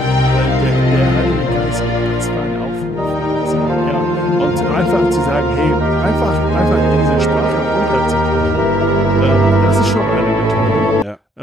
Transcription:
Already playing: harp C3 G3 D#4 A#4
0.02 double bass section C2, cello section C3, viola section G3 C4, violin section D#4 A#4 G5
0.51 violin section F5
0.57 harp C3
0.61 harp F3
0.66 harp F4
0.70 harp A4
0.74 viola section F3 C4, violin section F4 A4 D#5
1.23 violin section C5
1.30 harp A#2
1.34 harp F3
1.39 harp F4
1.43 harp A#4
1.48 double bass section A#1, cello section A#2, viola section F3 F4, violin section F4 A#4 D5
2.80 harp D#3
2.85 harp G3
2.89 harp D#4
2.94 double bass section D#2, cello section D#2, bassoon G3, french horn section A#3 G4, viola section D#4, clarinet D#4, harp A#4, violin section A#4, oboe D#5, flute A#5
2.98 violin section G5
3.21 bassoon G3, clarinet D#4, oboe D#5, flute A#5
3.45 bassoon G3, clarinet D#4, oboe D#5, flute A#5
3.52 harp D#3
3.56 harp F3
3.61 harp F4
3.65 bassoon F3, french horn section A3 F4, viola section F4, harp A4
3.69 clarinet F4, violin section A4 F5, oboe C5, flute A5
3.93 bassoon F3, clarinet F4, oboe C5, flute A5
4.16 bassoon F3, clarinet F4, oboe C5, flute A5
4.23 harp D3
4.27 harp F3
4.32 harp F4
4.36 double bass section D2, clarinet F4, harp A#4, oboe A#4
4.40 cello section D2, bassoon F3, french horn section A#3, violin section A#4, flute A#5
4.63 bassoon F3, clarinet F4, oboe A#4, flute A#5
4.87 bassoon F3, clarinet F4, oboe A#4, flute A#5
5.10 bassoon F3, clarinet F4, oboe A#4, flute A#5
5.34 bassoon F3, clarinet F4, oboe A#4, flute A#5
5.57 bassoon F3, clarinet F4, oboe A#4, flute A#5
5.63 harp D#3
5.67 harp G3
5.72 harp D#4
5.76 harp A#4
5.80 cello section D#2, double bass section D#2, bassoon D#3, viola section D#4, clarinet G4, french horn section G4, oboe A#4, violin section G5, flute A#5
6.04 bassoon D#3, clarinet G4, oboe A#4, flute A#5
6.26 bassoon D#3, clarinet G4, oboe A#4, flute A#5
6.32 harp D#3
6.37 harp G#3
6.41 harp D#4
6.45 clarinet G#4, harp C5, flute G#5
6.50 bassoon D#3, french horn section C4 G#4, oboe C5, violin section C5 G#5
6.72 bassoon D#3, clarinet G#4, oboe C5, flute G#5
6.95 bassoon D#3, clarinet G#4, oboe C5, flute G#5
7.01 harp D#3
7.06 harp G3
7.10 harp D#4
7.15 harp A#4, flute A#5
7.19 bassoon D#3, clarinet G4, oboe A#4, violin section A#4 G5
7.41 bassoon D#3, clarinet G4, oboe A#4, flute A#5
7.64 bassoon D#3, clarinet G4, oboe A#4, flute A#5
7.88 bassoon D#3, french horn section A#3 G4, clarinet G4, oboe A#4, flute A#5
8.11 bassoon D#3, clarinet G4, oboe A#4, flute A#5
8.34 bassoon D#3, clarinet G4, oboe A#4, flute A#5
8.39 harp G2
8.44 harp A#3
8.49 harp E4
8.53 harp A#4
8.57 double bass section G1, cello section G2, bassoon E3, french horn section E4, viola section E4, clarinet G4, oboe A#4, violin section E5, flute A#5
8.81 bassoon E3, clarinet G4, oboe A#4, flute A#5
9.04 bassoon E3, clarinet G4, oboe A#4, flute A#5
9.28 bassoon E3, clarinet G4, oboe A#4, flute A#5
9.52 bassoon E3, clarinet G4, oboe A#4, flute A#5
9.75 bassoon E3, clarinet G4, oboe A#4, flute A#5
9.81 harp A2
9.85 harp C#4
9.90 harp E4
9.94 harp A4
9.98 double bass section A1, cello section A2, bassoon E3, french horn section A3 C#4, violin section A4 C#5, clarinet A4, oboe C#5, flute A5
10.21 bassoon E3, clarinet A4, oboe C#5, flute A5
10.44 bassoon E3, clarinet A4, oboe C#5, flute A5
10.51 harp G2
10.56 harp C#4
10.60 harp E4
10.65 harp A4, flute A5
10.69 double bass section G1, cello section G2, bassoon E3, clarinet A4, oboe C#5
10.93 bassoon E3, clarinet A4, oboe C#5, flute A5

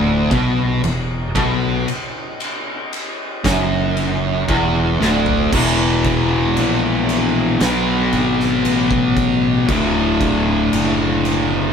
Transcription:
Already playing: fretless electric bass D1, distorted electric guitar D2
0.31 fretless electric bass B1, distorted electric guitar B2, kick, ride
0.83 fretless electric bass E1, distorted electric guitar E2, ride
1.35 fretless electric bass B1, distorted electric guitar B2, kick, ride
1.88 ride
2.40 ride
2.93 ride
3.44 fretless electric bass F#1, distorted electric guitar F#2, kick, snare, ride
3.97 ride
4.48 fretless electric bass E1, distorted electric guitar E2, kick, ride
5.00 fretless electric bass D1, distorted electric guitar D2, snare
5.26 floor tom
5.52 fretless electric bass E1, distorted electric guitar E2 B2 E3, kick, crash
6.04 kick, crash
6.57 fretless electric bass A#1, crash
7.09 crash
7.59 fretless electric bass B1, distorted electric guitar B2 F#3 B3, snare, crash
8.12 fretless electric bass G#1, crash
8.40 snare
8.65 fretless electric bass A1, crash
8.91 kick
9.17 kick, crash
9.68 fretless electric bass D1, distorted electric guitar D2 A2 D3, kick, crash
10.21 kick, crash
10.73 fretless electric bass F#1, crash
11.25 crash

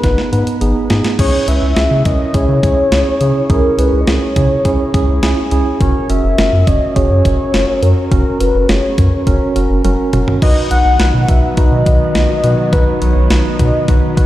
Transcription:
Already playing: soft synth lead B4
0.03 analog synth bass G#1, tine electric piano B3 D#4 B4, kick, snare, closed hi-hat
0.18 snare
0.32 analog synth bass G#2, tine electric piano B3 D#4 B4, closed hi-hat
0.47 closed hi-hat
0.61 analog synth bass G#1, tine electric piano B3 D#4 G#4, closed hi-hat
0.90 analog synth bass G#2, tine electric piano B3 D#4 G#4, snare, closed hi-hat
1.04 snare, closed hi-hat
1.19 analog synth bass C#2, tine electric piano C#4 E4 G#4, soft synth lead C#5, kick, closed hi-hat, crash
1.48 analog synth bass C#2, tine electric piano C#4 E4 B4, soft synth lead E5, closed hi-hat
1.62 analog synth bass C#2
1.76 analog synth bass C#2, tine electric piano C#4 E4 G#4, snare, closed hi-hat
1.91 analog synth bass C#3
2.05 analog synth bass C#2, tine electric piano C#4 E4 A#4, soft synth lead D#5, kick, closed hi-hat
2.34 analog synth bass C#2, tine electric piano C#4 E4 G#4, soft synth lead C#5, kick, closed hi-hat
2.49 analog synth bass C#3
2.63 analog synth bass C#2, tine electric piano C#4 E4 G#4, kick, closed hi-hat
2.92 analog synth bass C#2, tine electric piano C#4 E4 G#4, snare, closed hi-hat
3.21 analog synth bass C#3, tine electric piano C#4 E4 G#4, closed hi-hat
3.50 analog synth bass C#2, tine electric piano C#4 E4 G#4, soft synth lead A#4, kick, closed hi-hat
3.78 analog synth bass C#2, tine electric piano C#4 E4 G#4, soft synth lead B4, closed hi-hat
3.93 analog synth bass C#2
4.01 soft synth lead D#5
4.07 analog synth bass C#2, tine electric piano C#4 E4 G#4, soft synth lead C#5, snare, closed hi-hat
4.36 analog synth bass C#3, tine electric piano C#4 E4 G#4, kick, closed hi-hat
4.65 analog synth bass C#2, tine electric piano C#4 E4 G#4, kick, closed hi-hat
4.94 analog synth bass C#2, tine electric piano C#4 E4 G#4, kick, closed hi-hat
5.09 analog synth bass C#2
5.23 analog synth bass C#2, tine electric piano C#4 E4 G#4, snare, closed hi-hat
5.51 analog synth bass C#2, tine electric piano C#4 E4 G#4, closed hi-hat
5.81 analog synth bass F#1, tine electric piano C#4 F#4 A#4, soft synth lead C#5, kick, closed hi-hat
6.09 analog synth bass F#1, tine electric piano C#4 F#4 A#4, soft synth lead E5, closed hi-hat
6.24 analog synth bass F#1
6.38 analog synth bass F#1, tine electric piano C#4 F#4 A#4, snare, closed hi-hat
6.53 analog synth bass F#2
6.67 analog synth bass F#1, tine electric piano C#4 F#4 C#5, soft synth lead D#5, kick, closed hi-hat
6.96 analog synth bass F#1, tine electric piano C#4 F#4 G#4, soft synth lead C#5, kick, closed hi-hat
7.11 analog synth bass F#2
7.25 analog synth bass F#1, tine electric piano C#4 F#4 A#4, kick, closed hi-hat
7.54 analog synth bass F#1, tine electric piano C#4 F#4 A#4, snare, closed hi-hat
7.82 analog synth bass F#2, tine electric piano C#4 F#4 A#4, soft synth lead A#4, closed hi-hat
8.11 analog synth bass F#1, tine electric piano C#4 F#4 A#4, kick, closed hi-hat
8.40 analog synth bass F#1, tine electric piano C#4 F#4 A#4, soft synth lead B4, closed hi-hat
8.55 analog synth bass F#1
8.69 analog synth bass F#1, tine electric piano C#4 F#4 G#4, soft synth lead C#5, snare, closed hi-hat
8.98 analog synth bass F#2, tine electric piano C#4 F#4 A#4, kick, closed hi-hat
9.27 analog synth bass F#1, tine electric piano C#4 F#4 A#4, kick, closed hi-hat
9.56 analog synth bass F#1, tine electric piano C#4 F#4 A#4, closed hi-hat
9.70 analog synth bass F#1
9.85 analog synth bass F#1, tine electric piano C#4 F#4 A#4, closed hi-hat, high tom
10.13 analog synth bass F#1, tine electric piano C#4 F#4 A#4, closed hi-hat, mid tom
10.28 floor tom
10.42 analog synth bass B1, string machine D#3 F#3 B3, tine electric piano D#4 F#4 B4, soft synth lead D#5, kick, crash
10.71 analog synth bass B1, tine electric piano D#4 F#4 B4, soft synth lead F#5, closed hi-hat
10.85 analog synth bass B1
11.00 analog synth bass B1, tine electric piano D#4 F#4 B4, snare, closed hi-hat
11.14 analog synth bass B2
11.28 analog synth bass B1, tine electric piano D#4 F#4 B4, soft synth lead E5, kick, closed hi-hat
11.57 analog synth bass B1, tine electric piano D#4 F#4 B4, soft synth lead D#5, kick, closed hi-hat
11.72 analog synth bass B2
11.86 analog synth bass B1, tine electric piano D#4 F#4 B4, kick, closed hi-hat
12.15 analog synth bass B1, tine electric piano D#4 F#4 B4, snare, closed hi-hat
12.44 analog synth bass B2, tine electric piano D#4 F#4 B4, closed hi-hat
12.72 analog synth bass B1, tine electric piano D#4 F#4 B4, soft synth lead B4, kick, closed hi-hat
13.01 analog synth bass B1, tine electric piano D#4 F#4 B4, soft synth lead C#5, closed hi-hat
13.16 analog synth bass B1
13.30 analog synth bass B1, tine electric piano D#4 F#4 B4, soft synth lead D#5, snare, closed hi-hat
13.59 analog synth bass B2, tine electric piano D#4 F#4 B4, kick, closed hi-hat
13.88 analog synth bass B1, tine electric piano D#4 F#4 B4, kick, closed hi-hat
14.17 analog synth bass B1, tine electric piano D#4 F#4 B4, kick, closed hi-hat

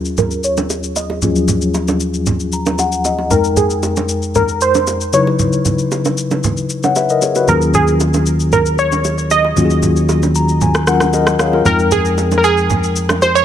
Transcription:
Already playing: tine electric piano D#2 F#3 C#4 F4 G#4, synth pluck G#4
0.05 shaker
0.17 synth pluck A#4, low conga, shaker
0.31 shaker
0.44 synth pluck C#5, shaker
0.57 low bongo, shaker
0.70 high bongo, shaker
0.83 shaker
0.96 synth pluck D#5, high bongo, shaker
1.10 high bongo
1.21 tine electric piano D#2 F3 C#4 F4 G#4, low conga, shaker
1.28 tine electric piano F#3
1.36 shaker
1.48 low conga, shaker
1.62 shaker
1.74 high bongo, shaker
1.88 low bongo, shaker
2.00 shaker
2.14 shaker
2.26 low conga, shaker
2.40 shaker
2.52 tine electric piano A#5, shaker
2.66 low bongo, shaker
2.78 tine electric piano F#5, high bongo, shaker
2.92 shaker
3.05 tine electric piano D#5, high bongo, shaker
3.18 high bongo
3.30 tine electric piano F2 G#3 D#4 A#4 G5, synth pluck A#4, low conga, shaker
3.44 shaker
3.57 synth pluck G#4, low conga, shaker
3.70 shaker
3.83 high bongo, shaker
3.96 low bongo, shaker
4.09 shaker
4.22 shaker
4.35 synth pluck A#4, low conga, shaker
4.48 shaker
4.61 synth pluck C5, shaker
4.74 low bongo, shaker
4.87 high bongo, shaker
5.01 shaker
5.13 tine electric piano C#3 F#3 D#4 E4 B4, synth pluck C#5, high bongo, shaker
5.27 high bongo
5.39 low conga, shaker
5.53 shaker
5.65 low bongo, low conga, shaker
5.79 shaker
5.91 high bongo, shaker
6.05 low bongo, shaker
6.17 shaker
6.31 low bongo, shaker
6.43 low conga, shaker
6.57 shaker
6.70 shaker
6.83 tine electric piano C#5 F#5, low bongo, shaker
6.96 tine electric piano B4 E5, high bongo, shaker
7.09 tine electric piano A#4 D#5, shaker
7.22 tine electric piano G#4 C#5, high bongo, shaker
7.35 tine electric piano F#4 B4, high bongo, shaker
7.48 fingered electric bass D#2, tine electric piano F#3 C#4 F4 G#4, synth pluck A#4, low conga, shaker
7.61 shaker
7.74 synth pluck G#4, low conga, shaker
7.87 shaker
8.00 high bongo, shaker
8.14 low bongo, shaker
8.26 shaker
8.40 shaker
8.52 synth pluck A#4, low conga, shaker
8.66 shaker
8.79 synth pluck C#5, shaker
8.92 low bongo, shaker
9.04 high bongo, shaker
9.18 shaker
9.31 synth pluck D#5, high bongo, shaker
9.45 high bongo
9.56 fingered electric bass D#2, tine electric piano F#3 C#4 F4 F#4, low conga, shaker
9.65 tine electric piano G#4
9.70 shaker
9.83 low conga, shaker
9.96 shaker
10.09 high bongo, shaker
10.23 low bongo, shaker
10.35 tine electric piano A#5, shaker
10.48 shaker
10.61 tine electric piano G#5, low conga, shaker
10.75 cross-stick, shaker
10.87 tine electric piano F#3 C#4 F4 A#4 F#5, cross-stick, shaker
11.00 cross-stick, low bongo, shaker
11.13 tine electric piano A#4 D#5, high bongo, shaker
11.27 cross-stick, shaker
11.39 tine electric piano G#4 C#5 F5, cross-stick, high bongo, shaker
11.53 tine electric piano F4 A#4, high bongo
11.65 fingered electric bass F2, tine electric piano G#3 D#4 A#4 G5, synth pluck A#4, low conga, shaker
11.79 shaker
11.91 synth pluck G#4, low conga, shaker
12.05 shaker
12.18 high bongo, shaker
12.31 low bongo, shaker
12.38 synth pluck A#4
12.44 synth pluck G#4, shaker
12.57 shaker
12.70 low conga, shaker
12.83 shaker
12.96 shaker
13.09 cross-stick, low bongo, shaker
13.22 synth pluck C5, high bongo, shaker
13.35 synth pluck C#5, shaker

